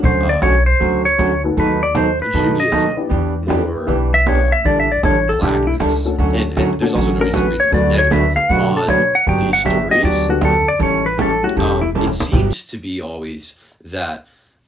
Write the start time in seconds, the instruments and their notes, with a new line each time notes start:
0.02 upright bass D2, hollow-body jazz guitar D3 F#3 A3 C#4 F#4, electric slide guitar C5, cajon bass
0.29 electric slide guitar D5
0.41 upright bass B1, hollow-body jazz guitar D3 F#3 A3 C#4 F#4, electric slide guitar C#5, cajon bass, cajon slap
0.66 electric slide guitar C5, cajon slap
0.80 upright bass C#2, hollow-body jazz guitar D3 F#3 A3 C#4 F#4, cajon bass, cajon slap
1.05 electric slide guitar C#5
1.18 upright bass D2, hollow-body jazz guitar D3 F#3 A3 C#4 F#4, cajon bass, cajon slap
1.43 honky-tonk piano A3 B3 D#4 F#4 A4, cajon slap
1.57 upright bass D#2, hollow-body jazz guitar D#3 F#3 B3 D#4 A4, honky-tonk piano A3 B3 D#4 F#4 A4, electric slide guitar B4, cajon bass, cajon slap
1.83 electric slide guitar D5
1.95 hollow-body jazz guitar D#3 F#3 B3 D#4 A4, electric slide guitar C5, cajon bass, cajon slap
2.21 electric slide guitar B4, cajon slap
2.33 upright bass B2, hollow-body jazz guitar D#3 F#3 B3 D#4 A4, cajon bass, cajon slap
2.60 electric slide guitar D#5
2.72 hollow-body jazz guitar D#3 F#3 B3 D#4 A4, cajon bass, cajon slap
2.96 honky-tonk piano B3 D4 E4 G4 D5
3.09 upright bass E2, hollow-body jazz guitar E3 B3 D4 G4, cajon bass, cajon slap
3.47 hollow-body jazz guitar E3 B3 D4 G4, honky-tonk piano B3 D4 E4 G4 B4, cajon bass, cajon slap
3.76 cajon slap
3.86 upright bass B1, hollow-body jazz guitar E3 B3 D4 G4, honky-tonk piano B3 D4 E4 G4 B4, cajon bass, cajon slap
4.14 electric slide guitar E5
4.26 hollow-body jazz guitar E3 B3 D4 G4, electric slide guitar C#5, cajon bass, cajon slap
4.52 electric slide guitar E5, cajon slap
4.65 upright bass A1, hollow-body jazz guitar D3 G3 D4 E4 A4, electric slide guitar D5, cajon bass, cajon slap
4.80 electric slide guitar E5
4.92 electric slide guitar D5
5.03 upright bass A1, hollow-body jazz guitar D3 G3 D4 E4 A4, electric slide guitar C#5, cajon bass, cajon slap
5.29 electric slide guitar A4, cajon slap
5.41 upright bass B1, hollow-body jazz guitar D3 G3 D4 E4 A4, electric slide guitar G4, cajon bass, cajon slap
5.67 electric slide guitar E4
5.80 upright bass C#2, hollow-body jazz guitar D3 G3 D4 E4 A4, cajon bass, cajon slap
6.04 honky-tonk piano A3 C#4 D4 F#4 A4, cajon slap
6.18 upright bass D2, hollow-body jazz guitar D3 F#3 A3 C#4 F#4, cajon bass, cajon slap
6.56 hollow-body jazz guitar D3 F#3 A3 C#4 F#4, cajon bass, cajon slap
6.81 honky-tonk piano A3 C#4 D4 F#4 A4, cajon slap
6.94 upright bass A1, hollow-body jazz guitar D3 F#3 A3 C#4 F#4, cajon bass, cajon slap
7.19 honky-tonk piano A3 C#4 D4 F#4 A4, electric slide guitar A#4
7.33 hollow-body jazz guitar D3 F#3 A3 C#4 F#4, electric slide guitar B4, cajon bass, cajon slap
7.60 electric slide guitar C#5
7.70 upright bass D2, hollow-body jazz guitar D3 F#3 A3 D4 F#4 B4, honky-tonk piano A3 B3 D4 F#4 A4, cajon bass, cajon slap
7.74 electric slide guitar D5
7.98 electric slide guitar C#5
8.11 hollow-body jazz guitar D3 F#3 A3 D4 F#4 B4, electric slide guitar E5, cajon bass, cajon slap
8.24 cajon slap
8.36 electric slide guitar F5, cajon slap
8.50 upright bass B2, hollow-body jazz guitar D3 F#3 A3 D4 F#4 B4, electric slide guitar F#5, cajon bass, cajon slap
8.77 electric slide guitar A4
8.87 hollow-body jazz guitar D3 F#3 A3 D4 F#4 B4, electric slide guitar C#5, cajon bass, cajon slap
9.15 electric slide guitar F#5
9.27 upright bass G1, hollow-body jazz guitar D3 F#3 B3 D4 G4, electric slide guitar G5, cajon bass, cajon slap
9.53 electric slide guitar F#5
9.65 hollow-body jazz guitar D3 F#3 B3 D4 G4, electric slide guitar E5, cajon bass, cajon slap
9.90 honky-tonk piano G3 B3 D4 F#4 G4, electric slide guitar D#5
10.02 upright bass D2, hollow-body jazz guitar D3 F#3 B3 D4 G4, electric slide guitar D5, cajon bass, cajon slap
10.28 honky-tonk piano G3 B3 D4 F#4 A4, electric slide guitar F#4
10.41 hollow-body jazz guitar D3 F#3 B3 D4 G4, electric slide guitar A4, cajon bass, cajon slap
10.67 electric slide guitar D5, cajon slap
10.79 upright bass A1, hollow-body jazz guitar E3 G3 C#4 E4 A4, electric slide guitar C#5, cajon bass, cajon slap
11.06 electric slide guitar B4
11.18 hollow-body jazz guitar E3 G3 C#4 E4 A4, cajon bass, cajon slap
11.22 electric slide guitar A4
11.43 honky-tonk piano G3 A3 C#4 E4 G4, electric slide guitar F#4
11.56 upright bass E1, hollow-body jazz guitar E3 G3 C#4 E4 A4, electric slide guitar G4, cajon bass, cajon slap
11.81 electric slide guitar E4, cajon slap
11.95 hollow-body jazz guitar E3 G3 C#4 E4 A4, cajon slap
12.07 cajon slap
12.20 cajon slap
12.32 upright bass G1, hollow-body jazz guitar G3 B3 E4 G4, cajon bass